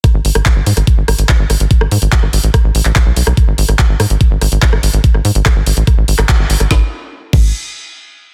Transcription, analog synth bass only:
X:1
M:4/4
L:1/16
Q:1/4=144
K:G#phr
V:1 name="Analog synth bass" clef=bass
z G,,, G,,, G,,, z G,,, G,, G,,, z G,,, G,,, G,,, z G,,, G,,, G,,, | z G,,, G,, G,,, z G,,, G,,, A,,, z A,,, A,,, A,,, z B,,, B,,, B,,, | z G,,, G,,, G,,, z G,,, G,, G,,, z G,,, G,,, G,,, z G,,, G,,, G,,, | z G,,, G,, G,,, z G,,, G,,, A,,, z A,,, G,,, G,,, z G,,, G,,, G,,, |
G,,, z4 z G,,,2 z8 |]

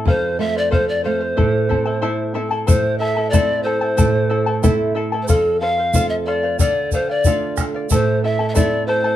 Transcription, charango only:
X:1
M:2/4
L:1/16
Q:1/4=92
K:Am
V:1 name="Charango"
[Acf]2 [Acf] [cf] [Acf]2 [Acf] [cf] | [EAcea]2 [EAea] [EAa] [EAcea]2 [EAea] [EAa] | [EAcea]2 [EAea] [EAa] [EAcea]2 [EAea] [EAa] | [EAcea]2 [EAea] [EAa] [EAcea]2 [EAea] [EAa] |
[Acf]2 [Acf] [cf] [Acf]2 [Acf] [cf] | [Adf]2 [Adf] [df] [Adf]2 [Adf] [df] | [EAcea]2 [EAea] [EAa] [EAcea]2 [EAea] [EAa] |]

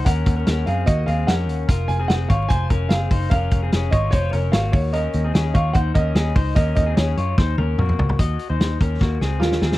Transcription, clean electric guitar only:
X:1
M:4/4
L:1/16
Q:1/4=148
K:Ebdor
V:1 name="Clean electric guitar"
[DB]3 [DB] [DB]2 [CA]2 [B,G]2 [CA]2 [DB]4 | [FB]3 [CA] [CA]2 [Fd]2 [Fc]2 [DB]2 [CA]2 [Ec]2 | [DB]3 [CA] [DA]2 [Fd]2 [Fc]2 [DB]2 [B,G]4 | [DB]3 [CA] [DA]2 [Fd]2 [Ec]2 [DB]2 [DA]2 [Ec]2 |
[DB]3 [CA] [DA]2 [Fd]2 [Ec]2 [DB]2 [B,G]4 | [Ge]3 [Ec]3 [DB]2 [B,G]2 [CA]2 [DB]2 [CA]2 |]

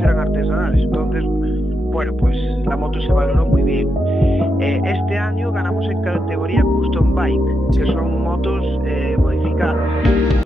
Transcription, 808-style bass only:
X:1
M:4/4
L:1/16
Q:"Swing 16ths" 1/4=69
K:Cphr
V:1 name="808-style bass" clef=bass
A,,,3 A,,,4- A,,, _C,,2 A,,,4 A,,, A,,, | _G,,,2 _G,, G,,8- G,,3 C,,2 | C,,3 C,,6- C,, E,,4 C,, C,, |]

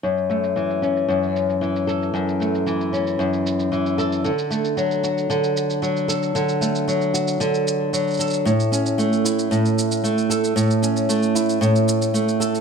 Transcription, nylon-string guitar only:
X:1
M:4/4
L:1/8
Q:1/4=114
K:F#m
V:1 name="Nylon-string guitar"
F,, A, E, C F,,2 E, A | F,, A, E, C F,,2 E, A | D, A, F, F D,2 F, A | D, A, F, F D,2 F, A |
A,, C A, E A,,2 A, A | A,, C A, E A,,2 A, A |]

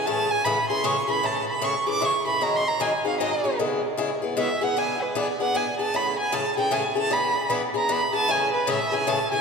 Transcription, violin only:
X:1
M:3/4
L:1/16
Q:"Swing" 1/4=153
K:A
V:1 name="Violin"
a2 g2 b2 =c'2 ^c'2 b2 | a2 b2 c'2 d'2 c'2 b2 | (3_b2 ^b2 _b2 g2 =f2 ^d3 z | z8 e2 f2 |
g2 B2 d2 f2 g2 a2 | b2 g2 a2 =g2 ^g2 a2 | b4 z2 _b2 =b2 a2 | g2 B2 e2 g2 a2 g2 |]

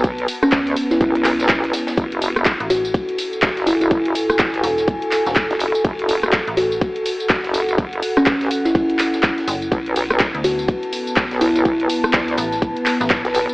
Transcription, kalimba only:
X:1
M:4/4
L:1/16
Q:"Swing 16ths" 1/4=124
K:F#m
V:1 name="Kalimba"
z3 C4 E E z6 z | z6 F z6 z E E | z16 | z6 F z8 z |
z3 C4 E E z6 z | z6 F z6 z E E | z16 |]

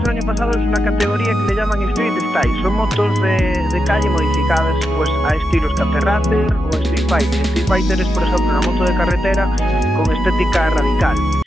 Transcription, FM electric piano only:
X:1
M:4/4
L:1/8
Q:1/4=63
K:G#m
V:1 name="FM electric piano"
[F,A,B,D]3 z [F,A,B,D] [F,A,B,D]2 [E,G,B,D]- | [E,G,B,D]2 z2 [E,G,B,C] [E,G,B,EF]2 z | [F,A,B,D]3 z2 [F,A,B,D]2 [E,G,B,D] |]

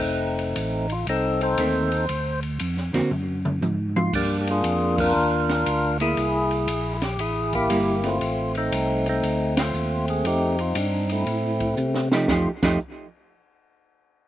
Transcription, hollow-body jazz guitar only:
X:1
M:4/4
L:1/8
Q:"Swing" 1/4=118
K:Fmix
V:1 name="Hollow-body jazz guitar"
z6 [E,A,C] z | z3 [D,^A,C^F] z4 | z6 z [B,=E]- | [B,=E]2 z4 [G,B,E] z |
z8 | z6 z [F,A,EG] | [F,A,EG] [F,A,EG] z6 |]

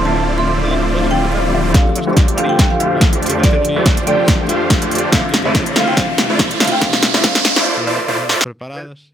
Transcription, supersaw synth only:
X:1
M:4/4
L:1/16
Q:"Swing 16ths" 1/4=142
K:F
V:1 name="Supersaw synth"
[A,EFcd]16 | [A,FGcd] z2 [A,FGcd]3 [A,FGcg]4 [A,FGcf]3 [A,FGcd]3 | [A,FGcd] z2 [A,FGcd]3 [A,FGcg]4 [A,FGcf]3 [A,FGcd]3 | [A,EFcd] z2 [A,EFcd]3 [A,EFcf]2 [A,EFcd] z2 [A,EFcd]3 [A,EFcf]2 |
[A,EFcd] z2 [A,EFcd] [A,EFcd] z2 [A,EFcd] [A,EFcd] z [A,EFcd] z [A,EFcd] z [A,EFcd] z |]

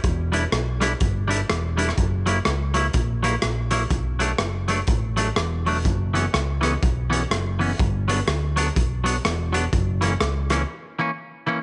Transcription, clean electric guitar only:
X:1
M:4/4
L:1/16
Q:"Swing" 1/4=124
K:F#phr
V:1 name="Clean electric guitar"
z2 [G,DE] z3 [G,DE] z3 [G,DE] z3 [G,DE] z | z2 [F,^A,E] z3 [F,A,E] z3 [F,A,E] z3 [F,A,E] z | z2 [F,A,D] z3 [F,A,D] z3 [F,A,D] z3 [F,A,D] z | z2 [E,B,C] z3 [E,B,C] z3 [E,B,C] z3 [E,B,C] z |
z2 [F,B,D] z3 [F,B,D] z3 [F,B,D] z3 [F,B,D] z | z2 [E,^A,C] z3 [E,A,C] z3 [E,A,C] z3 [E,A,C] z |]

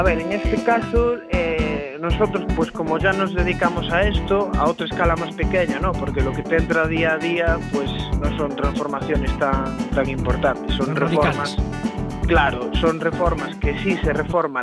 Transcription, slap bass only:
X:1
M:4/4
L:1/16
Q:1/4=117
K:Edor
V:1 name="Slap bass" clef=bass
A,,, z2 A,, z6 A,,,2 A,,,2 z2 | E,,,2 z B,,, z3 G,,, z2 E,,,2 z E,,, E,,, ^D,,, | E,,,2 z B,,, z3 G,,, z2 E,,,2 z E,,, E,,, ^D,,, | E,,,2 z B,,, z G,,,2 z3 E,,,2 z E,,, G,,, ^G,,, |
A,,,2 z E,, z3 B,,, z2 A,,,2 z A,,, E,,, ^D,,, | E,,,2 z B,,, z3 G,,, z2 E,,,2 z E,,, E,,, ^D,,, | E,,,2 z B,,, z3 G,,, z2 E,,,2 z E,,, E,,, ^D,,, |]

